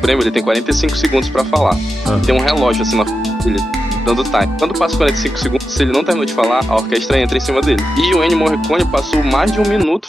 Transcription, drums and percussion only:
0.03 kick, shaker
0.21 open hi-hat, shaker
0.38 shaker
0.55 open hi-hat, shaker
0.72 shaker
0.89 finger snap, open hi-hat, shaker
1.05 finger snap, shaker
1.22 kick, open hi-hat, shaker
1.39 shaker
1.56 open hi-hat, shaker
1.72 kick, crash, shaker
1.90 open hi-hat
2.06 shaker
2.24 open hi-hat, shaker
2.39 finger snap, shaker
2.57 open hi-hat
2.74 shaker
2.91 open hi-hat, shaker
3.07 shaker
3.25 open hi-hat
3.40 kick, shaker
3.58 open hi-hat, shaker
3.74 finger snap, shaker
3.91 open hi-hat, shaker
4.08 shaker
4.25 open hi-hat, shaker
4.41 kick, shaker
4.59 open hi-hat
4.76 shaker
4.93 open hi-hat, shaker
5.08 finger snap, shaker
5.27 open hi-hat
5.42 kick, shaker
5.60 open hi-hat, shaker
5.77 shaker
5.94 open hi-hat
6.11 shaker
6.28 open hi-hat, shaker
6.44 finger snap, shaker
6.61 kick, open hi-hat, shaker
6.78 shaker
6.95 open hi-hat, shaker
7.11 kick, shaker
7.29 open hi-hat
7.45 shaker
7.63 open hi-hat, shaker
7.78 finger snap, shaker
7.96 open hi-hat
8.13 shaker
8.30 open hi-hat, shaker
8.47 shaker
8.64 open hi-hat
8.79 kick, shaker
8.97 open hi-hat, shaker
9.13 finger snap, shaker
9.31 open hi-hat, shaker
9.47 shaker
9.65 open hi-hat, shaker
9.80 kick

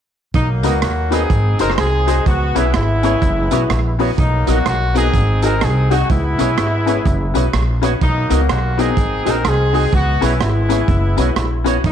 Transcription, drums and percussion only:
0.34 kick, closed hi-hat
0.63 closed hi-hat
0.82 cross-stick, closed hi-hat
1.12 closed hi-hat
1.30 kick, closed hi-hat
1.59 closed hi-hat
1.70 cross-stick
1.78 cross-stick, closed hi-hat
2.08 closed hi-hat
2.26 kick, closed hi-hat
2.56 closed hi-hat
2.74 cross-stick, closed hi-hat
3.03 closed hi-hat
3.22 kick, closed hi-hat
3.51 closed hi-hat
3.70 cross-stick, closed hi-hat
3.99 open hi-hat
4.18 kick, closed hi-hat
4.47 closed hi-hat
4.66 cross-stick, closed hi-hat
4.96 closed hi-hat
5.14 kick, closed hi-hat
5.42 closed hi-hat
5.61 cross-stick, closed hi-hat
5.91 closed hi-hat
6.10 kick, closed hi-hat
6.39 closed hi-hat
6.58 cross-stick, closed hi-hat
6.87 closed hi-hat
7.06 kick, closed hi-hat
7.35 closed hi-hat
7.53 cross-stick, closed hi-hat
7.83 closed hi-hat
8.01 kick, closed hi-hat
8.30 closed hi-hat
8.49 cross-stick, closed hi-hat
8.79 closed hi-hat
8.97 kick, closed hi-hat
9.26 closed hi-hat
9.45 cross-stick, closed hi-hat
9.74 open hi-hat
9.93 kick, closed hi-hat
10.22 closed hi-hat
10.40 cross-stick, closed hi-hat
10.70 closed hi-hat
10.88 kick, closed hi-hat
11.18 closed hi-hat
11.36 cross-stick, closed hi-hat
11.66 closed hi-hat
11.84 kick, closed hi-hat

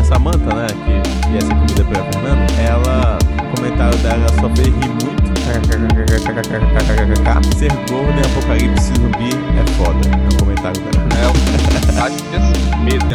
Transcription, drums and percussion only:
0.15 kick, open hi-hat, low woodblock
0.33 kick, closed hi-hat
0.51 low woodblock
0.69 closed hi-hat
1.05 snare, closed hi-hat
1.23 closed hi-hat, low woodblock
1.41 closed hi-hat
1.50 low woodblock
1.68 open hi-hat
1.77 kick, closed hi-hat
1.95 open hi-hat, low woodblock
2.13 closed hi-hat
2.49 snare, closed hi-hat
2.67 closed hi-hat
2.85 closed hi-hat
3.03 kick, low woodblock
3.20 kick, closed hi-hat
3.39 low woodblock
3.57 closed hi-hat
3.92 snare, closed hi-hat
4.10 closed hi-hat, low woodblock
4.28 closed hi-hat
4.38 low woodblock
4.56 open hi-hat
4.64 kick, closed hi-hat
4.82 open hi-hat, low woodblock
5.00 closed hi-hat
5.18 kick
5.36 snare, open hi-hat
5.54 closed hi-hat
5.64 kick, open hi-hat
5.72 closed hi-hat
5.90 kick, low woodblock
6.08 kick, closed hi-hat
6.10 closed hi-hat
6.13 closed hi-hat
6.15 closed hi-hat
6.18 closed hi-hat
6.20 closed hi-hat
6.22 closed hi-hat
6.24 closed hi-hat, low woodblock
6.44 closed hi-hat
6.80 snare, closed hi-hat
6.98 closed hi-hat, low woodblock
7.16 closed hi-hat
7.25 low woodblock
7.43 open hi-hat
7.52 kick, closed hi-hat
7.70 open hi-hat, low woodblock
7.88 closed hi-hat
8.24 snare, closed hi-hat
8.41 closed hi-hat
8.59 closed hi-hat
8.77 kick, low woodblock
8.95 kick, closed hi-hat
9.13 low woodblock
9.31 closed hi-hat
9.67 snare, closed hi-hat
9.85 closed hi-hat, low woodblock
10.03 closed hi-hat
10.13 low woodblock
10.31 open hi-hat
10.39 kick, closed hi-hat
10.57 open hi-hat, low woodblock
10.75 closed hi-hat
10.93 kick, closed hi-hat
11.11 snare, open hi-hat, low woodblock
11.23 snare
11.29 closed hi-hat, low woodblock
11.35 snare, open hi-hat
11.47 snare, closed hi-hat
11.59 snare
11.65 kick, open hi-hat, low woodblock
11.71 snare
11.83 kick, closed hi-hat, crash
12.01 low woodblock
12.19 closed hi-hat
12.55 snare, closed hi-hat
12.72 low woodblock
12.91 closed hi-hat
13.00 closed hi-hat, low woodblock

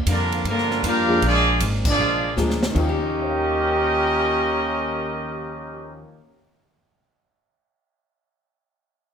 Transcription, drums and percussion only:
0.07 hi-hat pedal, ride
0.32 ride
0.45 ride
0.58 snare
0.71 snare
0.84 hi-hat pedal, ride
1.22 ride
1.60 hi-hat pedal, ride
1.85 kick, crash
2.37 snare, hi-hat pedal
2.50 snare
2.63 snare
2.75 kick, crash

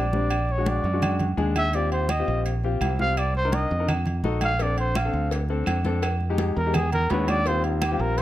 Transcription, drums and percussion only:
0.13 high conga
0.30 high conga, low agogo, claves
0.49 high conga
0.66 high conga, low agogo
0.84 high conga
1.02 high conga, low conga, low agogo, claves
1.19 high conga, low conga, low agogo
1.38 high conga
1.56 high conga, low agogo, claves
1.73 high conga, low agogo
1.92 high conga, low agogo
2.09 high conga, low agogo, claves
2.27 high conga
2.46 high conga, low agogo
2.64 high conga
2.81 high conga, low agogo, claves
2.99 high conga
3.17 high conga, low agogo, claves
3.35 high conga
3.52 high conga, low agogo
3.71 high conga
3.88 high conga, low conga, low agogo, claves
4.06 high conga, low conga, low agogo
4.24 high conga
4.41 high conga, low agogo, claves
4.59 cowbell, high conga, low agogo
4.77 high conga, low agogo
4.95 cowbell, high conga, low agogo, claves
5.13 high conga
5.31 cowbell, high conga, low agogo
5.49 high conga
5.66 cowbell, high conga, low agogo, claves
5.85 cowbell, high conga
6.02 cowbell, high conga, low agogo, claves
6.20 high conga
6.38 cowbell, high conga, low agogo
6.57 high conga
6.74 cowbell, high conga, low conga, low agogo, claves
6.92 high conga, low conga, low agogo
7.10 cowbell, high conga, low timbale
7.28 high conga, low agogo, claves
7.46 cowbell, high conga, low agogo
7.64 high conga, low agogo
7.82 cowbell, high conga, low agogo, claves
8.00 high conga
8.18 cowbell, high conga, low agogo

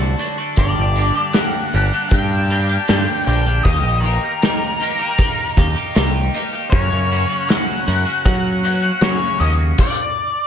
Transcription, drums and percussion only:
0.19 open hi-hat
0.56 kick, open hi-hat
0.96 open hi-hat
1.33 snare, open hi-hat
1.73 open hi-hat
2.11 kick, open hi-hat
2.51 open hi-hat
2.88 snare, open hi-hat
3.27 open hi-hat
3.65 kick, open hi-hat
4.04 open hi-hat
4.42 snare, open hi-hat
4.81 open hi-hat
5.19 kick, open hi-hat
5.57 kick, open hi-hat
5.95 snare, open hi-hat
6.34 open hi-hat
6.72 kick, open hi-hat
7.11 open hi-hat
7.49 snare, open hi-hat
7.88 open hi-hat
8.25 kick, open hi-hat
8.64 open hi-hat
9.01 snare, open hi-hat
9.41 open hi-hat
9.78 kick, crash

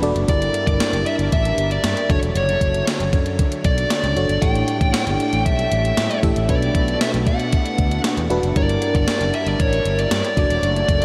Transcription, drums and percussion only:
0.03 closed hi-hat
0.16 closed hi-hat
0.28 kick, closed hi-hat
0.42 closed hi-hat
0.54 closed hi-hat
0.67 kick, closed hi-hat
0.80 snare, closed hi-hat
0.93 closed hi-hat
1.06 closed hi-hat
1.19 closed hi-hat
1.32 kick, closed hi-hat
1.45 closed hi-hat
1.58 closed hi-hat
1.71 closed hi-hat
1.84 snare, closed hi-hat
1.97 closed hi-hat
2.10 kick, closed hi-hat
2.23 closed hi-hat
2.36 closed hi-hat
2.49 closed hi-hat
2.61 kick, closed hi-hat
2.74 closed hi-hat
2.87 snare, closed hi-hat
3.00 closed hi-hat
3.13 kick, closed hi-hat
3.26 closed hi-hat
3.39 kick, closed hi-hat
3.52 closed hi-hat
3.64 kick, closed hi-hat
3.78 closed hi-hat
3.90 snare, closed hi-hat
4.04 closed hi-hat
4.17 closed hi-hat
4.29 closed hi-hat
4.42 kick, closed hi-hat
4.55 closed hi-hat
4.68 closed hi-hat
4.81 kick, closed hi-hat
4.94 snare, closed hi-hat
5.07 closed hi-hat
5.20 closed hi-hat
5.33 closed hi-hat
5.46 kick, closed hi-hat
5.59 closed hi-hat
5.72 closed hi-hat
5.85 closed hi-hat
5.97 snare, closed hi-hat
6.11 closed hi-hat
6.23 kick, closed hi-hat
6.36 closed hi-hat
6.49 kick, closed hi-hat
6.62 closed hi-hat
6.75 kick, closed hi-hat
6.88 closed hi-hat
7.01 snare, closed hi-hat
7.14 closed hi-hat
7.27 kick, closed hi-hat
7.40 closed hi-hat
7.53 kick, closed hi-hat
7.66 closed hi-hat
7.78 kick, closed hi-hat
7.91 closed hi-hat
8.04 snare, closed hi-hat
8.17 closed hi-hat
8.30 closed hi-hat
8.43 closed hi-hat
8.56 kick, closed hi-hat
8.69 closed hi-hat
8.82 closed hi-hat
8.95 kick, closed hi-hat
9.08 snare, closed hi-hat
9.21 closed hi-hat
9.34 closed hi-hat
9.47 closed hi-hat
9.60 kick, closed hi-hat
9.73 closed hi-hat
9.85 closed hi-hat
9.99 closed hi-hat
10.11 snare, closed hi-hat
10.25 closed hi-hat
10.37 kick, closed hi-hat
10.50 closed hi-hat
10.63 closed hi-hat
10.76 closed hi-hat
10.89 kick, closed hi-hat

